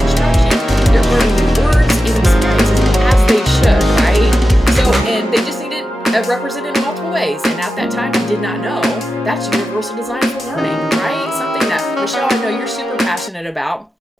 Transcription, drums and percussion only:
0.17 closed hi-hat, ride
0.34 kick, closed hi-hat, ride
0.42 ride
0.51 snare, closed hi-hat, ride
0.60 cross-stick, closed hi-hat
0.68 snare, open hi-hat, ride
0.72 snare, ride
0.77 cross-stick, snare, closed hi-hat, ride
0.82 snare, ride
0.86 kick, closed hi-hat, ride
0.95 cross-stick, snare
1.03 closed hi-hat, open hi-hat
1.12 cross-stick
1.20 snare, closed hi-hat, ride
1.29 snare, closed hi-hat
1.38 closed hi-hat, ride
1.47 snare
1.55 closed hi-hat, ride
1.73 kick, closed hi-hat, ride
1.81 snare
1.90 snare, closed hi-hat, ride
1.99 closed hi-hat
2.07 open hi-hat, ride
2.16 cross-stick, closed hi-hat
2.25 kick, closed hi-hat, ride
2.34 cross-stick
2.41 closed hi-hat, ride
2.51 cross-stick, ride
2.59 snare, closed hi-hat, ride
2.68 snare, closed hi-hat
2.77 snare, closed hi-hat, ride
2.81 snare, ride
2.86 snare, ride
2.94 closed hi-hat, ride
3.11 kick, closed hi-hat, ride
3.20 ride
3.28 snare, closed hi-hat, ride
3.38 cross-stick, closed hi-hat
3.46 open hi-hat, ride
3.55 cross-stick, closed hi-hat
3.63 kick, closed hi-hat, ride
3.72 cross-stick, ride
3.81 closed hi-hat, open hi-hat
3.90 cross-stick
3.98 snare, closed hi-hat, ride
4.06 snare, closed hi-hat
4.14 closed hi-hat, ride
4.24 snare
4.33 snare, closed hi-hat, ride
4.42 snare, ride
4.49 kick, snare, closed hi-hat, ride
4.67 snare, closed hi-hat, ride
4.76 kick, clap, closed hi-hat, ride
4.85 open hi-hat
4.94 clap, closed hi-hat, ride
5.37 snare
6.06 snare
6.24 open hi-hat
6.76 snare
7.45 snare
7.62 open hi-hat
8.14 snare
8.84 snare
9.01 open hi-hat
9.53 snare
10.22 snare
10.40 open hi-hat
10.92 snare
11.61 snare
11.79 open hi-hat
12.31 snare
13.00 snare
13.17 open hi-hat

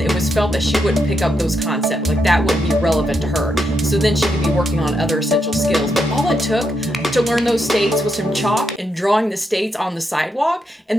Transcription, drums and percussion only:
0.09 snare, closed hi-hat
0.31 closed hi-hat
0.53 closed hi-hat
0.75 snare, closed hi-hat
0.96 closed hi-hat
1.18 closed hi-hat
1.40 closed hi-hat
1.62 closed hi-hat
1.83 closed hi-hat
2.05 closed hi-hat
2.27 closed hi-hat
2.49 snare, closed hi-hat
2.71 closed hi-hat
2.92 closed hi-hat
3.14 closed hi-hat
3.36 closed hi-hat
3.57 snare, closed hi-hat
3.79 closed hi-hat
4.01 closed hi-hat
4.22 snare, closed hi-hat
4.44 closed hi-hat
4.66 closed hi-hat
4.88 closed hi-hat
5.09 closed hi-hat
5.31 closed hi-hat
5.53 closed hi-hat
5.65 closed hi-hat
5.74 snare, closed hi-hat
5.96 snare, closed hi-hat
6.18 closed hi-hat
6.40 closed hi-hat
6.61 closed hi-hat
6.83 closed hi-hat
6.95 finger snap
7.05 finger snap, snare, closed hi-hat
7.26 closed hi-hat
7.38 finger snap
7.48 closed hi-hat
7.70 snare, closed hi-hat
7.92 closed hi-hat
8.13 closed hi-hat
8.35 open hi-hat
8.57 closed hi-hat
8.69 finger snap

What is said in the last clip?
it was felt that she wouldn't pick up those concepts like that wouldn't be relevant to her. So then she could be working on other essential skills. But all it took to learn those states was some chalk and drawing the states on the sidewalk and